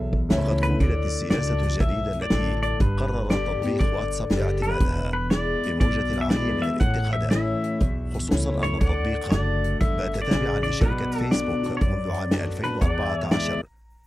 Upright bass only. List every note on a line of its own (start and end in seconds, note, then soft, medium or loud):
0.00 0.23 B1 medium
0.31 0.73 C#2 medium
0.81 1.16 D2 medium
1.31 1.73 C#2 medium
1.80 2.23 B1 medium
2.31 2.73 A1 medium
2.80 3.51 G1 medium
3.81 4.23 G1 medium
4.30 4.73 F#1 medium
4.81 5.52 E1 medium
5.81 6.52 B1 medium
6.81 7.52 A1 medium
7.81 8.24 B1 medium
8.31 8.74 C#2 medium
8.81 9.17 D2 medium
9.31 9.74 F#1 medium
9.81 10.24 G1 medium
10.32 10.74 A1 medium
10.82 11.53 B1 medium
11.82 12.53 F#2 medium
12.82 13.53 E2 medium